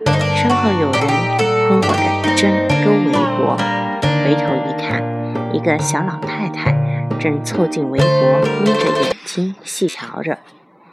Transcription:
0.06 nylon-string guitar G2, bouzouki A#3 D4, darbuka dum
0.13 bouzouki C4 D#4
0.19 bouzouki A#3 D4
0.29 darbuka tek
0.50 nylon-string guitar G3 A#3 D5, bouzouki D4 F#4, darbuka tek
0.93 nylon-string guitar A#2, bouzouki D4 G4, darbuka tek
1.01 bouzouki F#4 A4
1.08 bouzouki D#4 G4
1.17 darbuka tek
1.38 nylon-string guitar G3 A#3 D5, bouzouki F#4 A4, darbuka tek
1.81 nylon-string guitar G2, bouzouki D4 G4, darbuka tek
1.89 bouzouki D4 F#4
1.94 bouzouki D#4 G4
2.24 nylon-string guitar G3 A#3 D5, bouzouki D#4, darbuka tek
2.28 bouzouki C4
2.69 nylon-string guitar D3, bouzouki A#3 D4, darbuka dum
3.13 nylon-string guitar A#2 G3 D4, bouzouki A3 C4, darbuka tek
3.37 darbuka tek
3.58 bouzouki G3 A#3, nylon-string guitar G3 A#3 D4, darbuka tek
4.02 nylon-string guitar D#3, bouzouki A#3 D4, darbuka dum
4.48 nylon-string guitar A#3 G4, darbuka tek
4.69 darbuka tek
4.89 nylon-string guitar A#2, darbuka tek
5.13 darbuka tek
5.35 nylon-string guitar A#3 G4, darbuka tek
5.79 nylon-string guitar D#3, darbuka tek, darbuka dum
6.01 darbuka tek
6.22 nylon-string guitar A#3 G4, darbuka tek
6.65 nylon-string guitar A#2, darbuka dum
6.89 darbuka tek
7.10 nylon-string guitar A#3 D#4 G4, darbuka tek
7.53 nylon-string guitar A#3 D#4 G4, darbuka tek
7.77 darbuka tek
7.97 nylon-string guitar D3, bouzouki A3, darbuka dum
8.01 bouzouki C5
8.41 bouzouki G3 A#4, nylon-string guitar A3 D4 F#4, darbuka tek
8.66 bouzouki A3 C5
8.74 bouzouki A3 C5
8.80 bouzouki A3 C5
8.86 bouzouki A3 C5, darbuka tek
8.95 bouzouki A3 C5
9.02 bouzouki A3 C5
9.08 darbuka tek

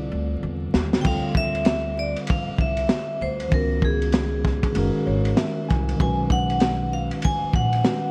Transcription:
Already playing: tine electric piano D3 G3 C4 F4 A4, vibraphone D5
0.12 upright bass D2
0.43 upright bass E2
0.74 upright bass D#2, snare
0.93 snare
1.01 upright bass D2, tine electric piano D3 G3 C4, vibraphone G5, kick, crash
1.06 tine electric piano F4 A4, vibraphone F5
1.35 vibraphone E5, kick
1.55 ride
1.65 snare, hi-hat pedal, ride
1.99 vibraphone D5
2.16 ride
2.27 vibraphone F5, kick, ride
2.48 muted upright bass stroke
2.58 upright bass C2, vibraphone E5, kick
2.77 ride
2.89 snare, hi-hat pedal, ride
3.21 upright bass D2, vibraphone C5
3.40 ride
3.49 upright bass C#2, tine electric piano D#3 G#3 C#4, kick, ride
3.54 tine electric piano B3 F#4, vibraphone A#4
3.82 vibraphone G#4, kick
4.02 ride
4.12 snare, hi-hat pedal, ride
4.45 kick, snare
4.63 kick, ride
4.72 upright bass F#1, tine electric piano D#3 G#3 C#4, ride
4.77 tine electric piano F#4 A#4
4.96 muted upright bass stroke
5.07 upright bass G#1, tine electric piano C#5
5.25 ride
5.37 tine electric piano E5, snare, hi-hat pedal, ride
5.69 upright bass C2, tine electric piano G#5, kick, snare
5.89 ride
5.96 tine electric piano D#3 G#3 C#4, kick
6.00 upright bass B1, tine electric piano F#4 B4, vibraphone G#5, ride
6.30 vibraphone F#5, kick
6.50 ride
6.60 snare, hi-hat pedal, ride
6.93 vibraphone F5
7.11 ride
7.22 vibraphone G#5, kick, ride
7.43 muted upright bass stroke
7.53 upright bass A#1, vibraphone F#5, kick
7.73 ride
7.84 tine electric piano D#3 G#3 C#4 F#4 B4, snare, hi-hat pedal, ride

